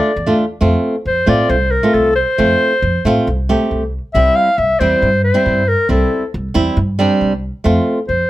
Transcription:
0.00 0.11 A3 medium
0.00 0.11 D4 medium
0.00 0.11 F4 medium
0.00 0.38 D5 medium
0.16 0.30 E2 medium
0.26 0.44 A3 medium
0.26 0.44 D4 medium
0.26 0.44 F4 medium
0.61 0.74 F2 medium
0.61 0.94 A3 medium
0.61 0.94 C4 medium
0.61 0.94 F4 medium
1.06 1.19 F2 medium
1.06 1.31 C5 medium
1.26 1.41 A2 medium
1.26 1.55 A3 medium
1.26 1.55 C4 medium
1.26 1.55 F4 medium
1.26 1.52 D5 medium
1.49 1.76 C2 medium
1.49 1.73 C5 medium
1.71 1.96 A#4 medium
1.83 2.11 A3 medium
1.83 2.11 C4 medium
1.83 2.11 F4 medium
1.94 2.21 C2 medium
1.94 2.15 A4 medium
2.16 3.44 C5 loud
2.38 2.52 F2 medium
2.38 2.71 A3 medium
2.38 2.71 C4 medium
2.38 2.71 F4 medium
2.82 2.96 F2 medium
3.05 3.18 A2 medium
3.05 3.27 A3 medium
3.05 3.27 C4 medium
3.05 3.27 F4 loud
3.27 3.53 C2 medium
3.49 3.82 A3 medium
3.49 3.82 C4 medium
3.49 3.82 G4 medium
3.71 3.97 C2 medium
4.14 4.28 C2 medium
4.14 4.48 G3 medium
4.14 4.48 C4 medium
4.14 4.48 E4 medium
4.14 4.37 E5 loud
4.36 4.60 F5 loud
4.58 4.71 C2 medium
4.58 4.81 E5 medium
4.80 4.93 E2 medium
4.80 5.08 G3 medium
4.80 5.08 C4 medium
4.80 5.08 E4 medium
4.80 5.23 C5 loud
5.02 5.29 G2 medium
5.24 5.70 C5 medium
5.34 5.62 G3 medium
5.34 5.62 C4 medium
5.34 5.62 E4 medium
5.46 5.72 G2 medium
5.69 5.90 A#4 medium
5.89 6.02 C2 medium
5.89 6.22 G3 medium
5.89 6.23 C4 medium
5.89 6.23 E4 medium
5.89 6.31 A4 medium
6.34 6.47 C2 medium
6.54 6.68 E2 medium
6.54 6.77 G3 medium
6.54 6.77 C4 medium
6.54 6.77 E4 medium
6.77 7.03 G2 medium
6.99 7.32 G3 medium
6.99 7.32 C4 medium
6.99 7.32 D4 medium
7.21 7.47 C2 medium
7.64 7.78 F2 medium
7.64 7.97 A3 medium
7.64 7.97 C4 medium
7.64 7.98 F4 medium
8.08 8.22 F2 medium
8.08 8.29 C5 medium

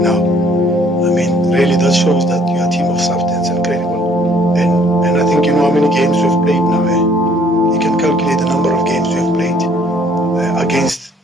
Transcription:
0.00 10.89 F2 medium
0.00 10.89 F3 medium
0.00 1.47 G#3 medium
0.00 1.46 F4 medium
0.00 10.89 C5 medium
1.46 10.46 A3 medium
2.55 10.45 E4 medium
10.46 10.89 G#3 medium

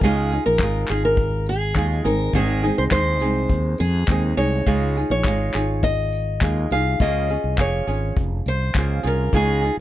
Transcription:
0.01 0.38 C#2 loud
0.01 0.32 C#3 medium
0.01 0.32 G#3 medium
0.01 0.32 D#4 medium
0.01 0.32 F4 medium
0.01 0.45 G#4 medium
0.01 0.31 G#4 medium
0.01 kick loud
0.30 0.60 D#4 soft
0.30 0.61 F4 medium
0.30 0.60 G#4 soft
0.30 tambourine medium
0.46 0.58 A#1 medium
0.46 0.90 A#4 medium
0.59 0.83 G#1 medium
0.59 0.89 G#3 medium
0.59 0.90 D#4 medium
0.59 0.90 F4 medium
0.59 0.89 G#4 medium
0.59 kick medium
0.59 clap loud
0.88 1.72 G#1 medium
0.88 1.76 D#4 soft
0.88 1.75 F4 soft
0.88 1.77 G#4 medium
0.88 1.03 G#4 medium
0.88 clap medium
0.88 tambourine medium
1.05 1.49 A#4 medium
1.17 kick loud
1.46 2.05 G#4 medium
1.46 tambourine medium
1.75 2.00 D#2 loud
1.75 2.05 G#3 medium
1.75 2.05 D#4 medium
1.75 2.05 F4 medium
1.75 2.03 G#4 medium
1.75 kick loud
1.75 clap loud
2.04 2.29 G#1 loud
2.04 2.34 G#3 soft
2.04 2.34 C4 soft
2.04 2.33 D#4 soft
2.04 2.34 G#4 medium
2.04 2.35 A#4 medium
2.04 tambourine medium
2.33 2.70 G#1 loud
2.33 2.63 G#2 medium
2.33 2.63 D#3 medium
2.33 2.64 G#3 medium
2.33 2.63 C4 medium
2.33 2.63 D#4 medium
2.33 2.75 G#4 medium
2.33 2.62 G#4 medium
2.33 kick loud
2.63 2.90 G#3 soft
2.63 2.90 C4 soft
2.63 2.92 D#4 soft
2.63 2.92 G#4 medium
2.63 tambourine medium
2.78 2.90 C2 medium
2.78 2.83 C5 medium
2.91 3.22 D#2 medium
2.91 3.21 G#3 medium
2.91 3.21 C4 medium
2.91 3.21 D#4 medium
2.91 3.20 G#4 medium
2.91 3.80 C5 medium
2.91 kick loud
2.91 clap loud
3.20 3.45 C2 medium
3.20 4.08 G#3 soft
3.20 4.08 C4 soft
3.20 4.10 D#4 soft
3.20 4.11 G#4 medium
3.20 tambourine medium
3.49 3.74 D#2 medium
3.49 kick loud
3.78 4.04 F2 medium
3.78 4.37 G#4 medium
3.78 tambourine medium
4.08 4.32 D#2 medium
4.08 4.38 G#3 medium
4.08 4.37 C4 medium
4.08 4.36 D#4 medium
4.08 4.36 G#4 medium
4.08 kick loud
4.08 clap loud
4.37 4.61 C2 medium
4.37 4.65 G#3 soft
4.37 4.67 C4 soft
4.37 4.66 D#4 soft
4.37 4.67 G#4 soft
4.37 5.10 C#5 medium
4.37 tambourine medium
4.66 5.03 C#2 medium
4.66 4.96 C#3 medium
4.66 4.96 G#3 medium
4.66 4.96 D#4 medium
4.66 4.96 F4 medium
4.66 4.96 G#4 medium
4.66 kick loud
4.96 5.24 D#4 soft
4.96 5.25 F4 soft
4.96 5.25 G#4 medium
4.96 tambourine medium
5.10 5.22 A#1 medium
5.10 5.83 C#5 loud
5.24 5.49 G#1 medium
5.24 5.54 G#3 medium
5.24 5.54 D#4 medium
5.24 5.55 F4 medium
5.24 5.53 G#4 medium
5.24 kick loud
5.24 clap loud
5.54 6.38 G#1 medium
5.54 6.41 D#4 soft
5.54 6.42 F4 medium
5.54 6.43 G#4 medium
5.54 clap medium
5.54 tambourine medium
5.83 6.72 D#5 medium
5.83 kick loud
6.13 tambourine medium
6.41 6.65 D#2 medium
6.41 6.71 G#3 medium
6.41 6.71 D#4 medium
6.41 6.71 F4 medium
6.41 6.71 G#4 medium
6.41 kick loud
6.41 clap loud
6.71 6.95 C2 medium
6.71 7.01 D#4 soft
6.71 6.99 F4 soft
6.71 7.00 G#4 medium
6.71 7.01 F5 medium
6.71 tambourine medium
7.00 7.36 C#2 loud
7.00 7.29 C#3 medium
7.00 7.29 A#3 medium
7.00 7.29 C#4 medium
7.00 7.29 F4 medium
7.00 7.29 G#4 medium
7.00 7.60 D#5 loud
7.00 kick loud
7.29 7.57 C#4 soft
7.29 7.57 F4 soft
7.29 7.58 G#4 medium
7.29 tambourine medium
7.44 7.56 C2 medium
7.58 7.82 F1 medium
7.58 7.87 A#3 medium
7.58 7.87 C#4 medium
7.58 7.87 F4 medium
7.58 7.86 G#4 medium
7.58 8.13 C#5 medium
7.58 kick loud
7.58 clap loud
7.87 8.11 G#1 medium
7.87 8.76 C#4 soft
7.87 8.76 F4 medium
7.87 8.77 G#4 medium
7.87 tambourine medium
8.16 8.40 F1 medium
8.16 kick loud
8.46 8.70 C2 medium
8.46 9.07 C5 loud
8.46 tambourine medium
8.75 8.99 C#2 medium
8.75 9.04 A#3 medium
8.75 9.05 C#4 medium
8.75 9.03 F4 medium
8.75 9.02 G#4 medium
8.75 kick loud
8.75 clap loud
9.03 9.28 C2 medium
9.03 9.34 C#4 soft
9.03 9.33 F4 medium
9.03 9.33 G#4 soft
9.03 9.33 A#4 medium
9.03 tambourine medium
9.33 9.69 C#2 loud
9.33 9.62 C#3 medium
9.33 9.62 G#3 medium
9.33 9.63 D#4 medium
9.33 9.62 F4 medium
9.33 9.60 G#4 medium
9.33 9.75 G#4 medium
9.33 kick loud
9.61 9.80 D#4 soft
9.61 9.80 F4 medium
9.61 9.80 G#4 medium
9.61 tambourine medium
9.77 9.80 A#1 medium

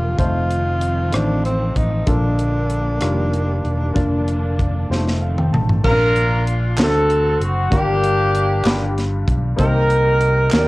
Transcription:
0.00 0.16 E1 medium
0.00 0.20 A#2 soft
0.00 0.16 D3 medium
0.00 5.80 F3 medium
0.00 0.16 G3 medium
0.00 0.21 G3 medium
0.00 0.17 A#3 medium
0.00 0.21 D4 medium
0.00 0.18 F4 medium
0.00 0.21 A#4 medium
0.17 1.09 F1 medium
0.17 2.05 D#3 medium
0.17 0.82 A3 medium
0.17 2.06 C4 medium
0.17 0.83 D#4 medium
0.17 0.83 F4 medium
0.17 1.16 F4 medium
0.17 0.83 C5 medium
0.17 kick medium
0.17 closed hi-hat medium
0.50 closed hi-hat soft
0.81 closed hi-hat medium
1.12 1.72 A1 medium
1.12 1.77 D#3 soft
1.12 1.77 A3 medium
1.12 1.45 D4 medium
1.12 1.77 F4 soft
1.12 1.78 C5 medium
1.12 cross-stick medium
1.12 closed hi-hat medium
1.45 1.78 C4 medium
1.45 cross-stick soft
1.45 closed hi-hat soft
1.76 2.05 A1 medium
1.76 2.09 D#4 medium
1.76 kick medium
1.76 closed hi-hat soft
2.07 2.98 A#1 medium
2.07 2.98 A#2 soft
2.07 3.01 D3 medium
2.07 3.94 A#3 medium
2.07 2.71 D4 medium
2.07 5.22 D4 medium
2.07 2.72 F4 medium
2.07 2.71 A4 medium
2.07 2.72 A#4 medium
2.07 kick medium
2.07 closed hi-hat medium
2.39 closed hi-hat soft
2.70 closed hi-hat medium
3.00 3.61 F1 medium
3.00 3.65 D#3 medium
3.00 3.96 D#3 medium
3.00 3.65 G3 medium
3.00 3.95 G3 medium
3.00 3.66 F4 medium
3.00 3.66 A#4 medium
3.00 cross-stick medium
3.00 closed hi-hat medium
3.34 closed hi-hat soft
3.65 3.94 E1 medium
3.65 closed hi-hat soft
3.94 4.86 F1 medium
3.94 4.59 A#3 medium
3.94 4.59 D4 medium
3.94 4.59 F4 medium
3.94 4.60 D5 medium
3.94 kick medium
3.94 closed hi-hat medium
3.98 4.90 D3 medium
3.98 4.90 A#3 medium
3.98 4.90 D4 medium
4.28 closed hi-hat soft
4.59 kick medium
4.59 closed hi-hat medium
4.89 5.49 F1 medium
4.89 5.54 D#3 medium
4.89 5.83 D#3 medium
4.89 4.96 G3 soft
4.89 5.83 A3 medium
4.89 5.84 C4 medium
4.89 5.54 F4 medium
4.89 5.55 C5 medium
4.89 snare soft
4.96 5.57 A3 medium
5.07 snare soft
5.20 5.36 F5 medium
5.38 5.52 G5 medium
5.38 mid tom medium
5.53 5.82 A1 medium
5.53 5.82 A5 medium
5.53 mid tom medium
5.69 floor tom medium
5.84 6.74 A#1 medium
5.84 6.74 A#2 soft
5.84 6.48 A#3 medium
5.84 5.91 C4 medium
5.84 6.74 D4 medium
5.84 6.48 F4 medium
5.84 6.75 F4 medium
5.84 6.43 A#4 loud
5.84 6.48 A#4 medium
5.84 kick loud
5.84 crash medium
5.91 6.51 D4 medium
6.16 closed hi-hat medium
6.47 closed hi-hat medium
6.77 7.36 D2 medium
6.77 7.68 D3 medium
6.77 7.41 A3 medium
6.77 7.69 C4 medium
6.77 7.42 D4 medium
6.77 7.42 F#4 soft
6.77 7.43 F#4 medium
6.77 7.42 C5 medium
6.77 snare loud
6.77 clap medium
6.77 closed hi-hat medium
6.83 7.39 A4 medium
7.10 closed hi-hat soft
7.40 7.69 F#1 medium
7.40 7.74 F#4 medium
7.40 closed hi-hat medium
7.70 8.61 G1 loud
7.70 8.61 G2 medium
7.70 8.34 G3 medium
7.70 8.35 D4 medium
7.70 8.35 F4 medium
7.70 8.36 A#4 medium
7.70 kick loud
7.70 closed hi-hat medium
7.75 8.94 A#3 medium
7.75 8.94 D4 medium
7.75 8.98 G4 medium
8.04 closed hi-hat medium
8.35 closed hi-hat medium
8.65 9.24 G1 medium
8.65 9.55 G2 medium
8.65 9.29 G3 medium
8.65 9.29 D4 medium
8.65 9.29 F4 medium
8.65 9.29 B5 medium
8.65 snare loud
8.65 clap medium
8.65 closed hi-hat medium
8.98 snare soft
8.98 closed hi-hat soft
9.28 9.56 B1 medium
9.28 kick medium
9.28 closed hi-hat medium
9.57 10.48 C2 loud
9.57 10.47 C3 medium
9.57 10.21 A#3 medium
9.57 10.21 D#4 medium
9.57 10.49 D#4 medium
9.57 10.22 G4 medium
9.57 10.49 G4 medium
9.57 10.49 A#4 medium
9.57 10.22 C5 medium
9.57 kick loud
9.57 closed hi-hat medium
9.90 closed hi-hat soft
10.21 closed hi-hat medium
10.51 10.67 D#2 medium
10.51 10.67 A#3 medium
10.51 10.67 D#4 medium
10.51 10.67 G4 soft
10.51 10.67 G4 medium
10.51 10.67 A#4 medium
10.51 10.59 C#5 medium
10.51 snare loud
10.51 clap medium
10.51 closed hi-hat medium
10.60 10.67 D5 medium

